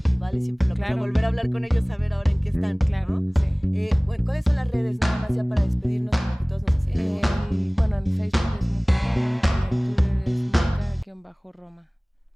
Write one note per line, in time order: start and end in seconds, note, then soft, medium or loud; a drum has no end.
0.05 0.25 B1 medium
0.05 kick medium
0.05 closed hi-hat medium
0.33 0.53 B2 medium
0.60 0.81 B1 medium
0.60 kick medium
0.60 closed hi-hat medium
0.88 1.17 B2 medium
1.15 1.36 B1 medium
1.15 kick medium
1.15 closed hi-hat medium
1.43 1.63 B2 medium
1.70 1.91 B1 medium
1.70 kick medium
1.70 closed hi-hat medium
1.99 2.19 E1 medium
2.25 2.55 F#1 medium
2.25 kick loud
2.25 closed hi-hat medium
2.54 2.74 F#2 medium
2.80 3.01 F#1 medium
2.80 kick medium
2.80 closed hi-hat medium
3.08 3.29 F#2 medium
3.36 3.56 F#1 medium
3.36 kick loud
3.36 closed hi-hat medium
3.63 3.84 F#2 medium
3.91 4.12 F#1 medium
3.91 kick loud
3.91 closed hi-hat soft
4.19 4.39 A#1 medium
4.46 4.67 B1 medium
4.46 kick medium
4.46 closed hi-hat medium
4.74 4.94 B2 medium
5.01 5.22 B1 medium
5.01 kick medium
5.01 snare loud
5.01 clap medium
5.01 closed hi-hat medium
5.29 5.58 B2 medium
5.57 5.77 B1 medium
5.57 kick loud
5.57 closed hi-hat medium
5.84 6.05 B2 loud
6.13 6.33 B1 medium
6.13 kick loud
6.13 snare loud
6.13 clap medium
6.13 closed hi-hat soft
6.40 6.60 E1 medium
6.68 6.96 F#1 medium
6.68 kick loud
6.68 closed hi-hat medium
6.95 7.15 F#2 medium
6.95 open hi-hat medium
7.23 7.43 F#1 medium
7.23 kick medium
7.23 snare loud
7.23 clap medium
7.23 closed hi-hat medium
7.51 7.71 F#2 medium
7.51 open hi-hat soft
7.78 7.98 F#1 loud
7.78 kick loud
7.78 closed hi-hat medium
8.05 8.26 F#2 medium
8.05 open hi-hat soft
8.33 8.54 F#1 medium
8.33 kick medium
8.33 snare loud
8.33 clap medium
8.60 8.81 A#1 loud
8.60 open hi-hat medium
8.88 8.99 B1 loud
8.88 kick loud
8.88 crash loud
9.02 9.12 B1 loud
9.15 9.36 B2 loud
9.15 open hi-hat medium
9.43 9.64 F#1 loud
9.43 kick loud
9.43 snare loud
9.43 clap loud
9.43 closed hi-hat medium
9.71 9.91 B2 loud
9.71 open hi-hat medium
9.98 10.19 B1 loud
9.98 kick loud
9.98 closed hi-hat medium
10.26 10.46 B2 loud
10.26 open hi-hat medium
10.54 10.82 F#1 loud
10.54 kick loud
10.54 snare loud
10.54 clap medium
10.54 closed hi-hat medium
10.81 11.02 E1 loud
10.81 open hi-hat medium